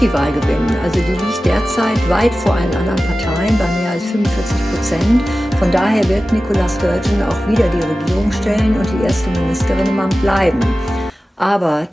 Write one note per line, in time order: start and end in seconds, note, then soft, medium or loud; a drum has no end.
0.00 0.45 G2 medium
0.00 0.17 A#3 loud
0.00 0.17 D4 loud
0.00 0.17 F4 loud
0.00 0.17 G4 loud
0.00 0.45 A#4 loud
0.00 0.31 D5 medium
0.17 0.41 E2 loud
0.17 0.41 A#3 medium
0.17 0.40 D4 medium
0.17 0.41 F4 medium
0.17 0.41 G4 medium
0.17 0.41 C5 medium
0.17 closed hi-hat medium
0.17 floor tom medium
0.42 0.90 F2 loud
0.42 0.66 A3 loud
0.42 0.66 C4 loud
0.42 0.66 F4 loud
0.42 0.66 G4 loud
0.42 0.66 A4 loud
0.42 kick loud
0.42 closed hi-hat medium
0.67 0.91 A3 loud
0.67 0.91 C4 medium
0.67 0.91 F4 medium
0.67 0.91 G4 medium
0.67 0.92 A4 loud
0.67 closed hi-hat medium
0.67 floor tom medium
0.92 1.41 F2 loud
0.92 1.16 A3 medium
0.92 1.16 C4 medium
0.92 1.17 F4 medium
0.92 1.17 G4 medium
0.92 1.17 A4 medium
0.92 1.18 C5 loud
0.92 kick loud
0.92 snare loud
0.92 closed hi-hat medium
1.18 1.42 A3 medium
1.18 1.42 C4 medium
1.18 1.42 F4 medium
1.18 1.42 G4 medium
1.18 1.42 A4 medium
1.18 1.43 D5 loud
1.18 closed hi-hat medium
1.44 2.17 F2 loud
1.44 1.68 A3 loud
1.44 1.68 C4 loud
1.44 1.68 F4 loud
1.44 1.68 G4 loud
1.44 1.68 C5 loud
1.44 1.98 D5 loud
1.44 kick loud
1.44 closed hi-hat loud
1.70 1.94 A3 medium
1.70 1.94 C4 medium
1.70 1.94 F4 medium
1.70 1.94 G4 medium
1.70 1.94 C5 medium
1.70 closed hi-hat medium
1.83 closed hi-hat medium
1.95 2.19 A3 loud
1.95 2.19 C4 loud
1.95 2.19 F4 medium
1.95 2.20 G4 medium
1.95 2.19 A4 loud
1.95 2.34 C5 loud
1.95 kick loud
1.95 snare loud
1.95 closed hi-hat loud
2.21 2.45 D2 medium
2.21 2.45 A3 medium
2.21 2.45 C4 medium
2.21 2.45 F4 medium
2.21 2.45 G4 medium
2.21 2.45 A4 medium
2.21 closed hi-hat medium
2.21 floor tom medium
2.46 2.94 C2 loud
2.46 3.19 C3 medium
2.46 2.70 G3 loud
2.46 2.70 C4 loud
2.46 2.70 F4 loud
2.46 2.70 G4 loud
2.46 2.70 C5 loud
2.46 kick loud
2.46 closed hi-hat medium
2.71 2.95 G3 loud
2.71 2.95 C4 medium
2.71 2.95 F4 medium
2.71 2.95 G4 loud
2.71 2.96 C5 loud
2.71 closed hi-hat medium
2.71 floor tom medium
2.97 3.45 C2 loud
2.97 3.21 G3 medium
2.97 3.21 C4 medium
2.97 3.21 F4 medium
2.97 3.21 G4 medium
2.97 3.21 A#4 medium
2.97 3.25 F5 loud
2.97 kick loud
2.97 snare loud
2.97 closed hi-hat loud
3.23 3.46 G3 medium
3.23 3.47 C4 medium
3.23 3.47 F4 medium
3.23 3.47 G4 medium
3.23 3.47 A4 medium
3.23 3.50 E5 loud
3.23 closed hi-hat medium
3.23 floor tom medium
3.36 closed hi-hat medium
3.48 3.66 C2 loud
3.48 3.65 G3 loud
3.48 3.65 C4 loud
3.48 3.66 F4 loud
3.48 3.66 G4 loud
3.48 3.66 C5 loud
3.48 3.99 F5 loud
3.48 kick loud
3.48 snare loud
3.48 crash medium
3.99 4.26 A3 medium
4.24 4.42 C2 loud
4.24 4.42 G3 loud
4.24 5.04 A#3 medium
4.24 4.42 C4 loud
4.24 4.42 F4 loud
4.24 4.42 G4 loud
4.24 4.42 C5 loud
4.24 kick loud
4.24 snare loud
4.24 crash medium
4.50 4.98 G2 loud
4.50 5.23 G2 medium
4.50 4.74 A#3 medium
4.50 4.74 D4 medium
4.50 4.74 F4 medium
4.50 4.74 G4 medium
4.50 4.74 A#4 loud
4.50 kick loud
4.50 closed hi-hat medium
4.50 crash medium
4.75 4.99 A#3 medium
4.75 4.99 D4 medium
4.75 4.99 F4 medium
4.75 5.00 G4 medium
4.75 5.00 C5 medium
4.75 closed hi-hat medium
4.75 floor tom medium
5.01 5.49 G2 loud
5.01 5.24 A#3 medium
5.01 5.25 D4 medium
5.01 5.53 D4 loud
5.01 5.25 F4 medium
5.01 5.25 G4 medium
5.01 5.25 A#4 medium
5.01 kick loud
5.01 snare loud
5.01 closed hi-hat medium
5.26 5.50 A#3 medium
5.26 5.50 D4 medium
5.26 5.50 F4 medium
5.26 5.50 G4 medium
5.26 5.50 C5 medium
5.26 closed hi-hat medium
5.26 floor tom medium
5.52 6.25 G2 loud
5.52 5.76 A#3 medium
5.52 6.07 C4 loud
5.52 5.76 D4 medium
5.52 5.76 F4 medium
5.52 5.76 G4 medium
5.52 5.76 C5 loud
5.52 kick loud
5.52 closed hi-hat medium
5.77 6.01 A#3 medium
5.77 6.01 D4 medium
5.77 6.01 F4 medium
5.77 6.02 G4 medium
5.77 6.02 C5 medium
5.77 closed hi-hat medium
6.03 6.26 A#3 medium
6.03 6.42 A#3 medium
6.03 6.27 D4 medium
6.03 6.27 F4 medium
6.03 6.27 G4 medium
6.03 6.27 A#4 medium
6.03 kick loud
6.03 snare loud
6.03 closed hi-hat loud
6.16 floor tom medium
6.28 6.52 F2 medium
6.28 6.52 A#3 medium
6.28 6.52 D4 medium
6.28 6.52 F4 medium
6.28 6.52 G4 medium
6.28 6.53 C5 medium
6.28 closed hi-hat medium
6.28 floor tom medium
6.54 7.02 G2 loud
6.54 7.27 G2 medium
6.54 6.78 A#3 loud
6.54 6.78 D4 loud
6.54 6.78 F4 loud
6.54 6.78 G4 loud
6.54 6.78 C5 loud
6.54 kick loud
6.54 closed hi-hat medium
6.80 7.03 A#3 medium
6.80 7.03 D4 medium
6.80 7.04 F4 medium
6.80 7.03 G4 medium
6.80 7.04 A#4 loud
6.80 closed hi-hat medium
6.80 floor tom medium
7.05 7.53 G2 loud
7.05 7.29 A#3 medium
7.05 7.29 D4 medium
7.05 7.29 F4 medium
7.05 7.29 G4 medium
7.05 7.29 A#4 loud
7.05 kick loud
7.05 snare loud
7.05 closed hi-hat medium
7.30 7.54 A#3 medium
7.30 7.54 D4 medium
7.30 7.54 F4 medium
7.30 7.54 G4 medium
7.30 7.55 A#4 loud
7.30 closed hi-hat medium
7.30 floor tom medium
7.56 8.29 G2 loud
7.56 7.80 A#3 loud
7.56 7.80 D4 loud
7.56 7.80 F4 loud
7.56 7.80 G4 loud
7.56 7.80 C5 loud
7.56 kick loud
7.56 closed hi-hat medium
7.82 8.05 A#3 medium
7.82 8.05 D4 medium
7.82 8.06 F4 medium
7.82 8.06 G4 medium
7.82 8.06 C5 loud
7.82 closed hi-hat medium
8.07 8.60 G3 medium
8.07 8.31 A#3 medium
8.07 8.31 D4 medium
8.07 8.31 F4 medium
8.07 8.31 G4 medium
8.07 8.31 C5 medium
8.07 kick loud
8.07 snare loud
8.07 closed hi-hat loud
8.20 floor tom medium
8.33 8.57 E2 medium
8.33 8.57 A#3 medium
8.33 8.57 D4 medium
8.33 8.57 F4 medium
8.33 8.57 G4 medium
8.33 8.57 A#4 medium
8.33 closed hi-hat medium
8.33 floor tom medium
8.58 9.06 F2 loud
8.58 8.82 A3 loud
8.58 9.12 A3 loud
8.58 8.82 C4 medium
8.58 8.82 F4 medium
8.58 8.82 G4 medium
8.58 8.82 A4 loud
8.58 kick loud
8.58 closed hi-hat medium
8.84 9.08 A3 medium
8.84 9.08 C4 medium
8.84 9.08 F4 medium
8.84 9.08 G4 medium
8.84 9.08 A4 medium
8.84 closed hi-hat medium
8.84 floor tom medium
9.09 9.57 F2 loud
9.09 9.33 A3 medium
9.09 9.33 C4 medium
9.09 9.61 C4 loud
9.09 9.33 F4 medium
9.09 9.33 G4 medium
9.09 9.33 A4 medium
9.09 kick loud
9.09 snare loud
9.09 closed hi-hat medium
9.35 9.58 A3 medium
9.35 9.59 C4 medium
9.35 9.59 F4 medium
9.35 9.59 G4 medium
9.35 9.59 C5 medium
9.35 closed hi-hat medium
9.35 floor tom medium
9.60 10.07 F2 loud
9.60 9.84 A3 loud
9.60 9.84 C4 medium
9.60 10.08 C4 loud
9.60 9.84 F4 medium
9.60 9.84 G4 medium
9.60 9.84 A4 loud
9.60 kick loud
9.60 closed hi-hat medium
9.86 10.09 A3 medium
9.86 10.10 C4 medium
9.86 10.09 F4 medium
9.86 10.10 G4 medium
9.86 10.10 A4 medium
9.86 closed hi-hat medium
10.11 10.35 A3 medium
10.11 10.35 C4 medium
10.11 10.47 C4 medium
10.11 10.35 F4 medium
10.11 10.35 G4 medium
10.11 10.35 A4 medium
10.11 kick loud
10.11 snare loud
10.11 closed hi-hat medium
10.24 floor tom medium
10.36 10.61 E2 medium
10.36 10.59 A3 medium
10.36 10.60 C4 medium
10.36 10.60 F4 medium
10.36 10.60 G4 medium
10.36 10.61 A4 medium
10.36 closed hi-hat medium
10.36 floor tom medium
10.61 11.10 F2 loud
10.61 10.85 A3 loud
10.61 10.85 C4 loud
10.61 10.85 F4 loud
10.61 10.85 G4 loud
10.61 10.86 C5 loud
10.61 kick loud
10.61 closed hi-hat medium
10.87 11.10 A3 loud
10.87 11.10 C4 medium
10.87 11.10 F4 medium
10.87 11.10 G4 medium
10.87 11.10 A4 loud
10.87 closed hi-hat medium
10.87 floor tom medium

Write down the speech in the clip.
die Wahl gewinnen. Also die liegt derzeit weit vor allen anderen Parteien bei mehr als 45 Prozent. Von daher wird Nicola Sturgeon auch wieder die Regierung stellen und die erste Ministerin im Amt bleiben. Aber